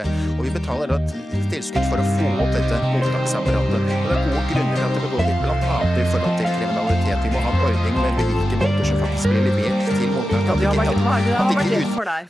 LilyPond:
<<
  \new Staff \with { instrumentName = "Clean electric guitar" } { \time 4/4 \key c \dorian \tempo 4 = 140 r1 | r1 | r4. f''4 ees''8 c''8 r8 | r1 |
r4. c''8 ees''8 c''8 a'8. r16 | r1 | r4. f''8 g''4 r4 | }
  \new Staff \with { instrumentName = "Clean electric guitar" } { \time 4/4 \key c \dorian bes'2. r4 | f''4. ees''4. c''4 | c''2. r4 | f''4. ees''4. f''4 |
f''2. r4 | d''4. c''4. bes'4 | bes'2. r4 | }
  \new Staff \with { instrumentName = "String section" } { \time 4/4 \key c \dorian << { r1 | c'''1~ | c'''1~ | c'''1~ |
c'''1 | d'''1~ | d'''1 | } \\ { r1 | <g' c'' ees''>1~ | <g' c'' ees''>1 | <a' c'' f''>1~ |
<a' c'' f''>1 | <bes' d'' g''>1~ | <bes' d'' g''>1 | } >> }
  \new Staff \with { instrumentName = "Twelve-string acoustic guitar" } { \time 4/4 \key c \dorian <ees g bes ees' g'>8 <bes ees' g'>8 <g bes ees' g'>8 <bes ees' g'>4 <bes ees' g'>8 <g bes ees' g'>4 | <c g c' ees' g'>4 <c g c' ees' g'>4 <g c' ees' g'>8 <c' ees' g'>8 <c g c' ees' g'>8 <c' ees' g'>8 | <c g c' ees' g'>4 <c g c' ees' g'>4 <g c' ees' g'>8 <c' ees' g'>8 <c g c' ees' g'>8 <c' ees' g'>8 | <f c' f' a'>4 <f c' f' a'>4 <f c' f' a'>8 <c' f' a'>8 <f c' f' a'>8 <c' f' a'>8 |
<f c' f' a'>4 <f c' f' a'>4 <f c' f' a'>8 <c' f' a'>8 <f c' f' a'>8 <c' f' a'>8 | <g, d g bes d' bes'>4 <g, d g bes d' bes'>4 <g bes d' bes'>8 <g bes d' bes'>8 <g, d g bes d' bes'>8 <g bes d' bes'>8 | <g, d g bes d' bes'>4 <g, d g bes d' bes'>4 <g bes d' bes'>8 <g bes d' bes'>8 <g, d g bes d' bes'>8 <g bes d' bes'>8 | }
  \new Staff \with { instrumentName = "Overdriven electric guitar" } { \time 4/4 \key c \dorian r1 | c8 g8 g'8 c'8 g'8 c'8 ees8 g8 | c8 g8 g'8 c'8 g'8 c'8 ees8 g8 | f,8 a8 f'8 c'8 f'8 c'8 f8 a8 |
f,8 a8 f'8 c'8 f'8 c'8 f8 a8 | g,8 bes8 g'8 d'8 g'8 d'8 g8 bes8 | g,8 bes8 g'8 d'8 g'8 d'8 g8 bes8 | }
  \new Staff \with { instrumentName = "Fingered electric bass" } { \clef bass \time 4/4 \key c \dorian ees,2 ees,8 r8 g,8 r8 | c,8 g,4 c,4 c4. | c,8 g,4 c,4 c4. | f,8 c,4 f,4 f4. |
f,8 c,4 f,4 c,8 a,,8 g,,8 | g,8 d,4 g,4 g4. | g,8 d,4 g,4 g4. | }
>>